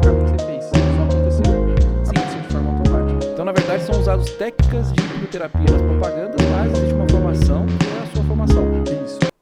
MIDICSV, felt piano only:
0, 0, Header, 1, 2, 480
1, 0, Start_track
1, 0, Tempo, 705882
1, 16, Time_signature, 4, 2, 24, 8
1, 6321, End_track
2, 0, Start_track
2, 0, Title_t, "Felt piano"
2, 0, Program_c, 0, 0
2, 0, Control_c, 0, 64, 127
2, 0, Note_on_c, 0, 77, 55
2, 13, Note_on_c, 0, 51, 63
2, 24, Note_on_c, 0, 58, 52
2, 26, Control_c, 0, 64, 0
2, 37, Note_on_c, 0, 65, 56
2, 49, Note_on_c, 0, 66, 58
2, 60, Note_on_c, 0, 72, 69
2, 145, Control_c, 0, 64, 127
2, 161, Note_off_c, 0, 77, 0
2, 477, Note_off_c, 0, 51, 0
2, 487, Note_on_c, 0, 51, 63
2, 490, Note_off_c, 0, 58, 0
2, 500, Note_on_c, 0, 58, 58
2, 505, Control_c, 0, 64, 0
2, 507, Note_off_c, 0, 65, 0
2, 511, Note_on_c, 0, 64, 60
2, 513, Note_off_c, 0, 66, 0
2, 518, Note_off_c, 0, 72, 0
2, 523, Note_on_c, 0, 67, 55
2, 535, Note_on_c, 0, 72, 50
2, 571, Note_off_c, 0, 72, 0
2, 578, Note_on_c, 0, 61, 66
2, 633, Control_c, 0, 64, 127
2, 941, Note_on_c, 0, 56, 60
2, 960, Note_on_c, 0, 63, 59
2, 972, Note_off_c, 0, 51, 0
2, 977, Note_on_c, 0, 77, 57
2, 978, Note_off_c, 0, 58, 0
2, 984, Note_off_c, 0, 64, 0
2, 984, Control_c, 0, 64, 0
2, 990, Note_off_c, 0, 67, 0
2, 998, Note_on_c, 0, 66, 58
2, 1015, Note_on_c, 0, 70, 53
2, 1017, Note_off_c, 0, 61, 0
2, 1034, Note_on_c, 0, 72, 64
2, 1119, Control_c, 0, 64, 127
2, 1469, Note_on_c, 0, 78, 69
2, 1899, Note_off_c, 0, 56, 0
2, 1905, Note_on_c, 0, 61, 57
2, 1909, Note_off_c, 0, 63, 0
2, 1916, Note_off_c, 0, 78, 0
2, 1918, Note_off_c, 0, 77, 0
2, 1928, Note_off_c, 0, 66, 0
2, 1928, Note_on_c, 0, 56, 56
2, 1937, Note_off_c, 0, 70, 0
2, 1946, Note_off_c, 0, 72, 0
2, 1946, Control_c, 0, 64, 0
2, 1951, Note_on_c, 0, 63, 53
2, 1976, Note_on_c, 0, 65, 59
2, 1997, Note_on_c, 0, 75, 72
2, 2065, Control_c, 0, 64, 127
2, 3814, Note_off_c, 0, 61, 0
2, 3825, Note_off_c, 0, 56, 0
2, 3837, Note_off_c, 0, 63, 0
2, 3838, Note_on_c, 0, 51, 55
2, 3849, Note_off_c, 0, 65, 0
2, 3851, Note_on_c, 0, 58, 55
2, 3860, Note_off_c, 0, 75, 0
2, 3865, Control_c, 0, 64, 0
2, 3865, Note_on_c, 0, 65, 53
2, 3877, Note_on_c, 0, 66, 59
2, 3888, Note_on_c, 0, 72, 70
2, 3979, Control_c, 0, 64, 127
2, 4313, Note_off_c, 0, 51, 0
2, 4324, Note_off_c, 0, 58, 0
2, 4324, Note_on_c, 0, 51, 60
2, 4334, Note_on_c, 0, 58, 55
2, 4341, Note_off_c, 0, 65, 0
2, 4346, Control_c, 0, 64, 0
2, 4347, Note_off_c, 0, 66, 0
2, 4348, Note_on_c, 0, 64, 53
2, 4352, Note_off_c, 0, 72, 0
2, 4358, Note_on_c, 0, 67, 54
2, 4369, Note_on_c, 0, 61, 72
2, 4475, Control_c, 0, 64, 127
2, 4779, Note_on_c, 0, 63, 61
2, 4792, Note_off_c, 0, 58, 0
2, 4802, Note_on_c, 0, 58, 57
2, 4810, Note_off_c, 0, 51, 0
2, 4822, Note_off_c, 0, 64, 0
2, 4825, Note_on_c, 0, 65, 55
2, 4826, Control_c, 0, 64, 0
2, 4827, Note_off_c, 0, 67, 0
2, 4833, Note_off_c, 0, 61, 0
2, 4848, Note_on_c, 0, 66, 59
2, 4871, Note_on_c, 0, 73, 71
2, 4946, Control_c, 0, 64, 127
2, 5738, Note_off_c, 0, 63, 0
2, 5742, Note_on_c, 0, 49, 59
2, 5750, Note_off_c, 0, 58, 0
2, 5762, Note_off_c, 0, 65, 0
2, 5763, Note_on_c, 0, 56, 55
2, 5773, Note_off_c, 0, 66, 0
2, 5785, Note_off_c, 0, 73, 0
2, 5785, Control_c, 0, 64, 0
2, 5786, Note_on_c, 0, 63, 56
2, 5812, Note_on_c, 0, 65, 55
2, 5834, Note_on_c, 0, 75, 63
2, 5916, Control_c, 0, 64, 127
2, 6321, Note_off_c, 0, 49, 0
2, 6321, Note_off_c, 0, 56, 0
2, 6321, Note_off_c, 0, 63, 0
2, 6321, Note_off_c, 0, 65, 0
2, 6321, Note_off_c, 0, 75, 0
2, 6321, End_track
0, 0, End_of_file